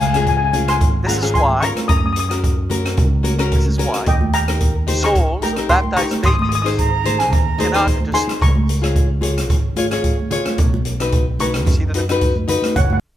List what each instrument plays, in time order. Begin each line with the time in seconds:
Already playing: fretless electric bass C#2
0.00 closed hi-hat
0.07 steel pan G#5
0.14 nylon-string guitar C#4 F4 G#4, steel pan G#5, cross-stick, closed hi-hat
0.20 steel pan G#5
0.27 steel pan G#5, kick, closed hi-hat
0.37 steel pan G#5
0.45 steel pan G#5
0.51 nylon-string guitar C#4 F4 G#4, steel pan G#5, closed hi-hat, high conga, low conga
0.68 steel pan G#5 C6, cross-stick, closed hi-hat
0.81 fretless electric bass G#1, kick, closed hi-hat, low conga
1.07 nylon-string guitar C#4 F4 G#4, steel pan F#5 A#5, closed hi-hat, high conga
1.21 nylon-string guitar C#4 F4 G#4, cross-stick, closed hi-hat
1.34 steel pan G#5 C6, kick, closed hi-hat
1.49 high conga
1.60 nylon-string guitar C#4 F4 A#4, steel pan A#5 C#6, closed hi-hat, low conga
1.75 cross-stick, closed hi-hat, high conga
1.88 fretless electric bass F#2, steel pan A#5 D#6, kick, closed hi-hat
1.97 steel pan D#6
2.03 steel pan D#6, high conga
2.13 steel pan D#6, closed hi-hat
2.19 steel pan D#6
2.29 nylon-string guitar C#4 F#4 A#4, steel pan D#6, cross-stick, closed hi-hat
2.44 kick, closed hi-hat
2.70 nylon-string guitar C#4 F#4 A#4, closed hi-hat, high conga, low conga
2.86 cross-stick, closed hi-hat
2.97 fretless electric bass C#2, kick, closed hi-hat, low conga
3.23 nylon-string guitar C#4 F#4 A#4, closed hi-hat, high conga
3.39 nylon-string guitar C#4 F#4 A#4, cross-stick, closed hi-hat
3.52 kick, closed hi-hat
3.66 high conga
3.78 nylon-string guitar C#4 F#4 A#4, closed hi-hat, low conga
3.94 cross-stick, closed hi-hat
4.06 fretless electric bass D#2, steel pan D#5 G5, kick, closed hi-hat
4.21 high conga
4.33 steel pan G5 A#5, closed hi-hat
4.48 nylon-string guitar D#4 G4 A#4, cross-stick, closed hi-hat
4.61 kick, closed hi-hat
4.87 nylon-string guitar D#4 G4 C5, closed hi-hat, high conga, low conga
5.03 steel pan A#5 C#6, cross-stick, closed hi-hat
5.15 fretless electric bass A#1, kick, closed hi-hat, low conga
5.42 nylon-string guitar D#4 G4 A#4, steel pan G5 A#5, closed hi-hat, high conga
5.56 nylon-string guitar D#4 G4 A#4, cross-stick, closed hi-hat
5.69 steel pan G5 C6, kick, closed hi-hat
5.84 high conga
5.96 nylon-string guitar D#4 G4 A#4, steel pan A#5 C#6, closed hi-hat, low conga
6.11 cross-stick, closed hi-hat, high conga
6.23 fretless electric bass G#1, steel pan C6 D#6, kick, closed hi-hat, low conga
6.34 steel pan D#6
6.39 steel pan D#6, high conga
6.49 steel pan D#6, closed hi-hat
6.55 steel pan D#6
6.62 nylon-string guitar D#4 G#4, steel pan D#6, cross-stick, closed hi-hat
6.66 nylon-string guitar C5
6.78 flute A#5, kick, closed hi-hat
7.04 nylon-string guitar D#4 G#4 C5, closed hi-hat, high conga, low conga
7.19 flute G#5, cross-stick, closed hi-hat
7.31 fretless electric bass D#2, flute A#5, kick, closed hi-hat, low conga
7.58 nylon-string guitar D#4 G#4 C5, closed hi-hat, high conga
7.74 nylon-string guitar D#4 G#4 C5, cross-stick, closed hi-hat
7.87 kick, closed hi-hat
8.00 high conga
8.12 nylon-string guitar D#4 G#4 C5, steel pan G#5 C6, closed hi-hat, low conga
8.28 cross-stick, closed hi-hat, high conga
8.41 fretless electric bass C#2, steel pan A#5 C#6, kick, closed hi-hat
8.55 high conga
8.69 closed hi-hat
8.82 nylon-string guitar F4 G#4 C#5, cross-stick, closed hi-hat
8.96 kick, closed hi-hat
9.21 nylon-string guitar F4 G#4 C#5, closed hi-hat, high conga, low conga
9.38 cross-stick, closed hi-hat
9.50 fretless electric bass G#1, kick, closed hi-hat, low conga
9.76 nylon-string guitar F4 G#4 C#5, closed hi-hat, high conga
9.91 nylon-string guitar F4 G#4 C#5, cross-stick, closed hi-hat
10.04 kick, closed hi-hat
10.19 high conga
10.31 nylon-string guitar F4 G#4 C#5, closed hi-hat, low conga
10.45 cross-stick, closed hi-hat, high conga
10.58 fretless electric bass B1, kick, closed hi-hat
10.74 high conga
10.85 closed hi-hat
11.00 nylon-string guitar D#4 F#4 B4, cross-stick, closed hi-hat
11.12 kick, closed hi-hat
11.39 nylon-string guitar D#4 F#4 B4, steel pan A#5 C#6, closed hi-hat, high conga, low conga
11.54 cross-stick, closed hi-hat
11.66 fretless electric bass F#2, kick, closed hi-hat, low conga
11.94 nylon-string guitar D#4 F#4 B4, closed hi-hat
12.09 nylon-string guitar D#4 F#4 B4, cross-stick, closed hi-hat
12.21 kick, closed hi-hat
12.36 high conga
12.48 nylon-string guitar D#4 F#4 B4, closed hi-hat, low conga
12.62 cross-stick, closed hi-hat, high conga
12.76 fretless electric bass F#1, steel pan C#5 F#5, kick, closed hi-hat
12.85 steel pan F#5
12.90 steel pan F#5, high conga